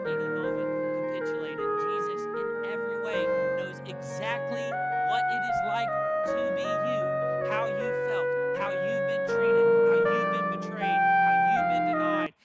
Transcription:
Already playing: A#3
0.04 D#1 D#2 A#4
0.25 A#2
0.44 G#3 C5
0.63 A#3
0.83 G#4
1.03 A#4
1.21 G#4 A#4
1.41 A#4
1.59 G#4
1.77 A#4
1.96 G#4
2.15 A#3
2.34 G#3 A#4
2.55 A#2
2.75 G#3
2.94 A#2
3.13 F#1 F#2 C5
3.32 C#3
3.51 G#3
3.72 A#3
3.89 F#4 C#5
4.09 A#4
4.30 G#4
4.52 A#4
4.73 G#4 F#5
4.92 A#4
5.11 G#4
5.28 F#4
5.47 G#3 F5
5.66 C#3
5.85 G#3 D#5
6.05 C#3
6.23 F#1 F#2 C#5
6.44 C#3
6.63 F#3 D#5
6.83 C#4
7.01 F#4
7.21 B4
7.41 F#4 C#5
7.60 B4
7.79 F#4 B4
7.99 B4
8.17 F#4
8.36 C#4
8.54 F#3 C#5
8.73 C#3
8.91 F#3
9.10 C#3
9.27 G1 G2 A#4
9.48 D3
9.66 F3
9.84 A3
10.04 D4 D5
10.24 G4
10.42 F4
10.62 A4
10.80 F2 G5
11.01 C3
11.19 F3
11.39 G#3
11.56 D#4 F5
11.76 G4
11.93 F4 D#5
12.13 G#4

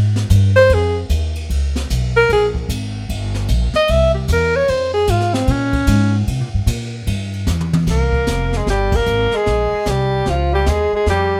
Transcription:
Already playing: G#2
0.16 snare
0.30 G2, hi-hat pedal, ride
0.56 C5
0.69 F2, ride
0.74 G#4
1.09 D#2, hi-hat pedal, ride
1.35 ride
1.50 C#2, ride
1.76 snare
1.90 B1, hi-hat pedal, ride
2.16 A#4
2.29 A#1 G#4, ride
2.55 kick
2.69 G#1, hi-hat pedal, ride
3.09 G1, ride
3.34 snare
3.48 A#1, hi-hat pedal, ride
3.74 D#5, muted upright bass stroke, snare
3.88 C2 E5, ride
4.15 G4
4.28 E2, hi-hat pedal, ride
4.32 A#4
4.56 C#5
4.68 F2 C5, ride
4.94 G#4
5.07 G#2 F4, hi-hat pedal, ride
5.21 snare
5.34 C4, snare
5.47 A#2 C#4, ride
5.73 kick, ride
5.87 G#2, hi-hat pedal, ride
6.27 C3, ride
6.40 A#2
6.54 G2
6.66 A#2, hi-hat pedal, ride
7.07 G2, ride
7.33 ride
7.47 E2, snare, hi-hat pedal
7.61 mid tom
7.73 mid tom
7.87 C2 A#3 A#4, brush sweep, kick, snare, crash
8.12 kick
8.27 F1, snare, hi-hat pedal
8.53 G#4, snare
8.57 G#3
8.67 G1 G3 G4, brush sweep, snare
8.92 A#3 A#4, kick, crash
9.06 G#1, hi-hat pedal
9.31 G#3, muted upright bass stroke, snare
9.36 G#4
9.46 A#1, brush sweep, snare
9.72 muted upright bass stroke
9.86 C2 G3, snare, hi-hat pedal
9.90 G4
10.26 C#2 F3, brush sweep, snare
10.30 F4
10.52 G3 G4
10.66 D#2 G#3 G#4, snare, hi-hat pedal
10.93 G#3 G#4, muted upright bass stroke
11.06 F2 G3 G4, brush sweep, snare

